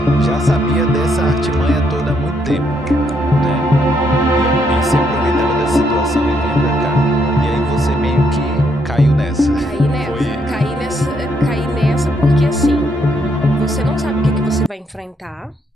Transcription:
Already playing: synth drone D2, cello section D2, viola section A3 F4, violin section D6 D#6
0.07 analog synth bass D3
0.47 analog synth bass D3
0.88 analog synth bass D3
1.29 analog synth bass D3
1.69 analog synth bass D3
2.09 analog synth bass D3
2.50 cello section D2, double bass section D2, synth drone D2, analog synth bass D3, viola section C4 F4, violin section A5
2.90 analog synth bass D4
3.32 analog synth bass D3, violin section A#5
3.72 analog synth bass D3
4.12 analog synth bass D3, violin section E6
4.53 analog synth bass D3
4.93 analog synth bass D3
5.35 analog synth bass D3
5.74 analog synth bass D3, viola section A3
6.15 analog synth bass D4
6.56 analog synth bass D3
6.96 analog synth bass D3
7.36 analog synth bass D3
7.77 analog synth bass D3
8.17 analog synth bass D3
8.58 analog synth bass D3
8.98 cello section D2, double bass section D2, synth drone D2, analog synth bass D3, viola section C4 F4
9.39 analog synth bass D4
9.80 analog synth bass D3
10.20 analog synth bass D3
10.61 analog synth bass D3
11.01 analog synth bass D3
11.42 analog synth bass D3
11.83 analog synth bass D3
12.23 analog synth bass D3, viola section A3
12.63 analog synth bass D4
13.03 analog synth bass D3
13.43 analog synth bass D3
13.84 analog synth bass D3
14.25 analog synth bass D3

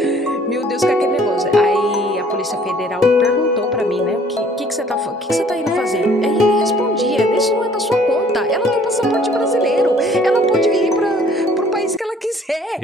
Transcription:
0.00 kalimba C#4 E4
0.26 kalimba C#6
0.63 kalimba G#5
0.82 nylon-string guitar F#4, kalimba B4
1.01 kalimba E5
1.19 nylon-string guitar G#4
1.38 kalimba F#5
1.53 nylon-string guitar G#4
1.75 kalimba C#6
1.94 kalimba B5
2.30 kalimba E5
2.51 kalimba F#5
2.69 kalimba C#6
3.02 kalimba B3, nylon-string guitar B4
3.25 kalimba B5
3.63 kalimba F#5
3.80 kalimba G#4
3.99 kalimba C#5
4.37 kalimba E5
4.91 kalimba G#5
5.29 nylon-string guitar E4, kalimba B4
5.50 kalimba E5
5.66 nylon-string guitar F#4, kalimba B5
6.03 kalimba A3 G#4
6.24 kalimba G#5
6.40 nylon-string guitar G#4
6.61 kalimba E5
6.79 kalimba F#4
6.99 kalimba B4
7.18 nylon-string guitar A4
7.37 kalimba C#5
7.74 kalimba G#5
7.91 nylon-string guitar B4, kalimba F#5
8.29 kalimba G#4
8.50 kalimba C#5
8.65 nylon-string guitar A4, kalimba G#5
9.03 kalimba C#4 F#5, nylon-string guitar G#4
9.14 kalimba E5
9.24 kalimba F#5
9.33 kalimba E5
9.43 kalimba C#5
9.51 kalimba B4
9.61 kalimba C#5
9.69 kalimba B4
9.78 kalimba B4 C#5
9.88 kalimba B4
9.98 kalimba C#5
10.08 kalimba B4
10.14 nylon-string guitar F#4, kalimba C#5
10.26 kalimba B4
10.35 kalimba G#4 F#5
10.44 kalimba F#4
10.54 nylon-string guitar E4, kalimba G#4
10.64 kalimba G#4
10.74 kalimba F#4
10.83 kalimba E4
10.92 kalimba F#4 B5
11.01 kalimba G#4
11.11 kalimba F#4
11.20 kalimba E4
11.28 kalimba F#4
11.39 kalimba E4
11.47 kalimba F#4 F#5
11.57 kalimba E4
11.66 kalimba F#4
11.76 kalimba E4
11.85 kalimba F#4

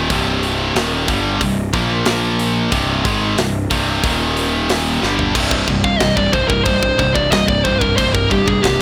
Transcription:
Already playing: distorted electric guitar D#3
0.10 picked electric bass C1, distorted electric guitar C2 G2 C3, kick, open hi-hat
0.43 open hi-hat
0.75 picked electric bass D#1, distorted electric guitar D#2 A#2 D#3, snare, open hi-hat
1.08 picked electric bass G1, distorted electric guitar G2 D3 G3, kick, open hi-hat
1.41 picked electric bass C1, distorted electric guitar C2 G2, kick, open hi-hat
1.73 picked electric bass A#1, distorted electric guitar A#2 F3 A#3, kick, open hi-hat
2.06 picked electric bass A#1, distorted electric guitar A#2 F3 A#3, snare, open hi-hat
2.39 open hi-hat
2.71 picked electric bass C1, distorted electric guitar C2 G2 C3, kick, open hi-hat
3.05 picked electric bass G#1, distorted electric guitar G#2 D#3 G#3, kick, open hi-hat
3.37 picked electric bass C1, distorted electric guitar C2 G2, snare, open hi-hat
3.71 picked electric bass C1, distorted electric guitar C2 G2 C3, kick, open hi-hat
4.03 picked electric bass D#1, distorted electric guitar D#2 A#2 D#3, kick, open hi-hat
4.37 open hi-hat
4.70 snare, open hi-hat
5.02 picked electric bass G1, distorted electric guitar G2 D3 G3, snare
5.19 floor tom
5.34 picked electric bass C1, distorted electric guitar C2 G2 C3, pipe organ C3 G3 D4 D#4, kick, crash
5.51 kick
5.67 picked electric bass C1, distorted electric guitar C2 G2, kick, crash
5.84 distorted electric guitar C2 G2, lead electric guitar F5, kick
5.99 picked electric bass C1, distorted electric guitar C2 G2, lead electric guitar D#5, kick, snare, crash
6.17 distorted electric guitar C2 G2, lead electric guitar D5, kick
6.32 picked electric bass C1, distorted electric guitar C2 G2, lead electric guitar C5, kick, crash
6.48 distorted electric guitar C2 G2, lead electric guitar A#4, kick
6.65 picked electric bass C1, distorted electric guitar C2 G2, lead electric guitar C5, kick, crash
6.83 kick
6.98 picked electric bass C1, distorted electric guitar C2 G2, kick, crash
7.14 distorted electric guitar C2 G2, lead electric guitar D5, kick
7.30 picked electric bass C1, distorted electric guitar C2 G2, lead electric guitar D#5, kick, snare, crash
7.48 lead electric guitar D5, kick
7.64 picked electric bass C1, distorted electric guitar C2 G2, lead electric guitar C5, kick, crash
7.81 distorted electric guitar C2 G2, lead electric guitar A#4, kick
7.97 picked electric bass C1, distorted electric guitar C2 G2, lead electric guitar C5, kick, crash
8.14 lead electric guitar A#4, kick
8.30 picked electric bass G1, distorted electric guitar C2 G2, lead electric guitar G4, kick, crash
8.46 distorted electric guitar C2 G2, lead electric guitar G#4, kick
8.63 picked electric bass C1, distorted electric guitar C2 G2, lead electric guitar G4, kick, snare, crash

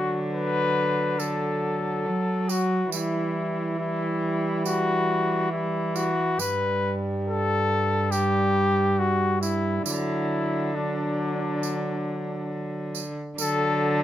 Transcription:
Already playing: cello D3, trombone F#3, cornet F#4
0.33 cornet B4
1.19 trombone F#3, cornet A4, tambourine
2.06 cello F#3
2.49 cornet F#4, tambourine
2.91 cello E3, trombone G3, cornet E4, tambourine
3.78 trombone G3, cornet E4
4.66 cornet F#4, tambourine
5.51 trombone G3, cornet E4
5.96 cornet F#4, tambourine
6.38 cello G2, trombone G3, cornet B4, tambourine
7.27 cornet A4
8.11 trombone G3, cornet G4, tambourine
8.99 cornet F#4
9.41 cornet E4, tambourine
9.85 cello D3, trombone F#3, cornet E4, tambourine
10.74 trombone F#3, cornet D4
11.63 tambourine
12.95 tambourine
13.37 cello D3, trombone F#3, cornet A4, tambourine

